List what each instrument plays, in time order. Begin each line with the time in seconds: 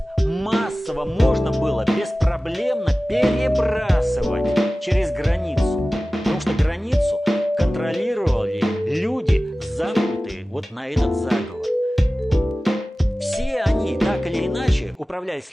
Already playing: vibraphone E5
0.18 vibraphone G4, kick, shaker
0.39 upright bass G1
0.52 snare, closed hi-hat
0.85 vibraphone B4, shaker
1.06 upright bass B1
1.18 upright bass C2, grand piano A3 D4 E4 G4, vibraphone E5, kick, closed hi-hat
1.53 shaker
1.87 snare, closed hi-hat
2.21 upright bass B1, kick, shaker
2.55 vibraphone D5, closed hi-hat
2.88 kick, shaker
3.09 upright bass A1, vibraphone D#5
3.19 upright bass C2, grand piano A#3 C4 D#4 G4, snare, closed hi-hat
3.55 shaker
3.77 upright bass A1
3.89 upright bass B1, vibraphone B4, kick, closed hi-hat
4.21 grand piano A3 B3 D4, shaker
4.25 grand piano F#4, vibraphone D5
4.44 snare
4.56 snare, closed hi-hat
4.90 upright bass A1, kick, shaker
5.24 upright bass E2, vibraphone E5, kick, closed hi-hat
5.56 grand piano G3 B3 D4 F#4, kick, closed hi-hat, shaker
5.78 upright bass D2
5.91 upright bass E2, snare, closed hi-hat
6.13 snare
6.25 upright bass D2, snare, closed hi-hat, shaker
6.47 snare
6.59 upright bass E2, kick, closed hi-hat
6.92 vibraphone D5, kick, closed hi-hat, shaker
7.26 snare, closed hi-hat
7.58 upright bass B2, grand piano G3 B3 D4 F#4, vibraphone C5, kick, shaker
7.93 vibraphone B4, closed hi-hat
8.27 upright bass G2, kick, closed hi-hat, shaker
8.61 vibraphone A4, snare, closed hi-hat
8.95 shaker
9.28 upright bass D2, vibraphone G4, kick, closed hi-hat
9.52 vibraphone B4
9.61 closed hi-hat, shaker
9.83 snare
9.94 grand piano A3 B3 E4 F4, snare, closed hi-hat
10.29 upright bass G2, shaker
10.63 closed hi-hat
10.96 upright bass E2, grand piano A3 B3 E4 F4, kick, closed hi-hat, shaker
11.30 vibraphone G4, snare, closed hi-hat
11.52 vibraphone A4
11.64 vibraphone B4, shaker
11.98 upright bass C2, vibraphone C5, kick, closed hi-hat
12.19 vibraphone A4
12.30 grand piano A3 D4 E4, vibraphone B4, kick, closed hi-hat, shaker
12.34 grand piano G4
12.65 vibraphone C5, snare, closed hi-hat
12.99 upright bass G2, kick, shaker
13.20 vibraphone D5
13.33 vibraphone E5, closed hi-hat
13.65 upright bass E2, grand piano A#3 D4 D#4 F#4, kick, closed hi-hat, shaker
13.76 grand piano G4
13.80 vibraphone B4
13.88 vibraphone C5
14.00 upright bass C2, snare, closed hi-hat
14.33 grand piano A3 B3 D4 F#4, shaker
14.68 upright bass B1, kick, closed hi-hat